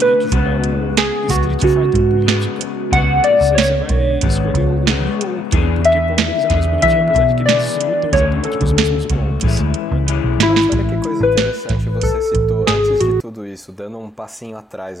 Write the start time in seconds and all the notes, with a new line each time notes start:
Already playing: D3 A3 C#4 F#4
0.00 B4, closed hi-hat
0.31 C#2 C#3 G#3 B3 F#4, kick, closed hi-hat
0.64 closed hi-hat
0.97 G#4, snare, closed hi-hat
1.28 C#2 G#3 B3 F#4, kick, snare, closed hi-hat
1.60 C#3 G#3 B3 F#4, kick, closed hi-hat
1.64 F#4
1.94 G#2, kick, closed hi-hat
2.26 C#3 G#3 B3 F#4, snare, closed hi-hat
2.61 closed hi-hat
2.91 C#2 C#3 G#3 B3 F#5, kick, closed hi-hat
2.96 F#4
3.24 D5, closed hi-hat
3.41 C#2
3.55 C#5, snare, closed hi-hat
3.89 B1, kick, closed hi-hat
4.21 G#1 C#3 G#3 B3 F#4, kick, closed hi-hat
4.54 C#2, kick, closed hi-hat
4.86 C#3 G#3 B3 F#4, snare, closed hi-hat
5.21 closed hi-hat
5.52 E2 E3 B3 D4 G#4, kick, closed hi-hat
5.85 E5, closed hi-hat
6.18 snare, closed hi-hat
6.49 E2 B3 D4 G#4, kick, snare, closed hi-hat
6.81 E3 B3 D4 G#4 E5, kick, closed hi-hat
7.14 B2, kick, closed hi-hat
7.46 E3 B3 D4 D5, snare, closed hi-hat
7.50 G#4
7.80 closed hi-hat
8.13 D2 D3 A3 C#4 F#4 C#5, kick, closed hi-hat
8.44 A4, closed hi-hat
8.61 D2, kick, closed hi-hat
8.78 snare, closed hi-hat
9.09 C#2 A3 C#4 F#4, kick, closed hi-hat
9.41 A1 E3 G#3 C#4, kick, closed hi-hat
9.46 E4
9.57 D2, closed hi-hat
9.74 closed hi-hat
9.92 C#2
10.06 E3 G#3 C#4 E4, closed hi-hat
10.24 B1
10.39 G#1, snare, closed hi-hat
10.43 E4
10.56 snare
10.72 A1, kick, closed hi-hat
11.04 closed hi-hat
11.20 A1 B4
11.37 snare, closed hi-hat
11.69 A1, kick, snare, closed hi-hat
12.01 A4, kick, closed hi-hat
12.34 A1, kick, closed hi-hat
12.67 G#1 G#4, snare, closed hi-hat
13.00 A1 F#4, closed hi-hat